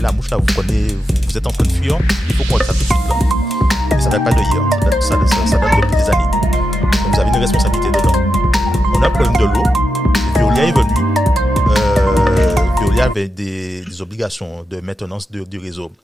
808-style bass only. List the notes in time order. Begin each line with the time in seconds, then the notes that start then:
0.00 F1
0.39 F1
0.59 G#1
0.69 F1
1.09 F1
1.39 C2
1.50 F1
1.60 F2
1.90 F1
2.00 F1
2.20 F2
2.30 F1
2.50 F1
2.70 F1
2.90 C2
3.21 C2
3.61 C2
3.91 C3
4.31 C2
4.51 G2
4.82 C2
5.12 C2
5.22 C2
5.52 C2
5.72 G2
5.92 C2
6.13 F1
6.33 G1
6.43 F1
6.83 F1
7.03 G#1
7.13 F1
7.54 F1
7.84 C2
7.94 F1
8.04 F2
8.34 F1
8.44 F1
8.64 F2
8.74 F1
8.94 F1
9.15 F1
9.35 C2
9.65 C2
10.05 C2
10.35 C3
10.76 C2
10.96 G2
11.26 C2
11.56 C2
11.66 C2
11.96 C2
12.17 G2
12.37 C2
12.57 F1
12.77 G1
12.87 F1